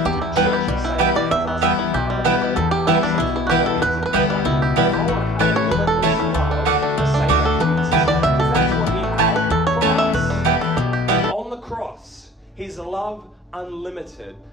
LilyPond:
<<
  \new Staff \with { instrumentName = "Mandolin" } { \time 4/4 \key e \dorian \tempo 4 = 190 r4 <b e' b' g''>8 r4. <b e' b' g''>8 r8 | r4 <b e' b' g''>8 r4. <b e' b' g''>8 r8 | r4 <b e' b' g''>8 r4. <b e' b' g''>8 r8 | r4 <b e' b' g''>8 r4. <b e' b' g''>8 r8 |
r4 <a e' cis'' a''>8 r4. <a e' cis'' a''>8 r8 | r4 <a fis' d'' fis''>8 r4. <a fis' d'' fis''>8 r8 | r4 <b e' b' g''>8 r4. <b e' b' g''>8 r8 | r4 <a e' cis'' a''>8 r4. <a e' cis'' a''>8 r8 |
r4 <b e' b' g''>8 r4. <b e' b' g''>8 r8 | }
  \new Staff \with { instrumentName = "Five-string banjo" } { \time 4/4 \key e \dorian << { g'4 b'4 r4. d''8 | e''4 e''4 r4 b'4 | a'8 g'8 e'8 d'8 e'8.~ e'32 fis'32 g'8 a'8 | b'8~ b'32 ais'32 b'8 r2 r8. |
r4 b'8 cis''8 b'8 a'4.~ | a'4 r2 r8 a'8 | b'4. d''8 e''8 a'8 b'4 | r4. b'8 a'8 cis''4 e''8 |
b'8 r4 a'8 g'4. a'8 | } \\ { g8 e'4 g'8 g8 e'8 g'4~ | g'8 b4 e'8 g'8 g4 g'8~ | g'4 r4. e'4. | r4 g'8 g8 e'8 g'8 g8 g'8 |
a4. r4. a8 cis'8 | a8 d'8 a8 d'8 a8 d'8 a4 | r8 b8 g'4. r4 g'8 | e'8 a8 g'4. r8 a4 |
r8 g8 g'4. g'8 g4 | } >> }
  \new Staff \with { instrumentName = "Steel-string acoustic guitar" } { \time 4/4 \key e \dorian << { r4 <e g b e'>4 r4 <e g b e'>8 <b e'>8 | r4 <e g b e'>4 r4 <e g b e'>4 | r4 <e g b e'>4 r4 <e g b e'>4 | r4 <e g b e'>4 r4 <e g b e'>8 <b e'>8 |
r4 <e a cis' e'>4 r4 <e a cis' e'>8 <cis' e'>8 | r4 <d a d' fis'>4 r4 <d a d' fis'>4 | r4 <e g b e'>8 <b e'>8 r4 <e g b e'>8 <b e'>8 | r4 <e a cis' e'>4 r4 <e a cis' e'>4 |
r4 <e g b e'>8 <b e'>8 r4 <e g b e'>4 | } \\ { e,2 b,2 | e,2 b,2 | e,2 b,2 | e,2 b,2 |
a,2 e,2 | d2 a,2 | e,2 b,2 | a,2 e,2 |
e,2 b,2 | } >> }
  \new Staff \with { instrumentName = "Upright bass" } { \clef bass \time 4/4 \key e \dorian e,2 b,,2 | e,2 b,,2 | e,2 b,,2 | e,4 d,4 cis,4 b,,4 |
a,,2 e,,2 | d,2 cis,4 d,4 | e,4 d,4 cis,4 b,,4 | a,,2 e,2 |
e,,2 b,,2 | }
>>